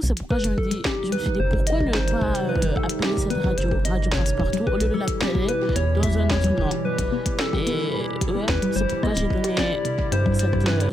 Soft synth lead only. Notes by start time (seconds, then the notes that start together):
0.31 B4
0.58 A4
0.85 G4
1.12 B4
1.40 C5
1.67 D#5
1.94 C5
2.49 B4
2.76 A4
3.03 G4
3.30 B4
3.58 C5
3.85 D#5
4.12 C#5
4.67 B4
4.94 A4
5.21 G4
5.49 B4
5.76 C#5
6.03 E5
6.31 C#5
6.85 B4
7.40 A4
8.49 B4
8.76 C5
9.03 D#5
9.58 D5
10.12 C5
10.40 C5
10.67 B4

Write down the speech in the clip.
c'est pourquoi je me dis, je me suis dit pourquoi ne pas euh, appeler cette radio? Radio Passe-Partout au lieu de l'appeler dans un autre nom. Et ouais, c'est pourquoi j'ai donné cette, ce,